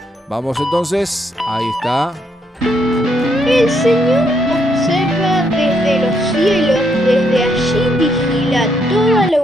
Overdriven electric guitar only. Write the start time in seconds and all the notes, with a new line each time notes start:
2.62 E2 B2
3.04 E2 B2
3.23 E2 C#3
3.65 E2 C#3
3.85 E2 B2
4.26 E2 B2
4.47 E2 C#3
4.88 E2 C#3
5.08 A2 E3
5.51 A2 E3
5.70 A2 F#3
6.12 A2 F#3
6.33 A2 E3
6.75 A2 E3
6.95 A2 F#3
7.37 A2 F#3
7.57 E2 B2
7.99 E2 B2
8.19 E2 C#3
8.60 E2 C#3
8.81 E2 B2
9.22 E2 B2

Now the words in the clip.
Vamos entonces. Ahí está. El Señor observa desde los cielos, desde allí vigila toda la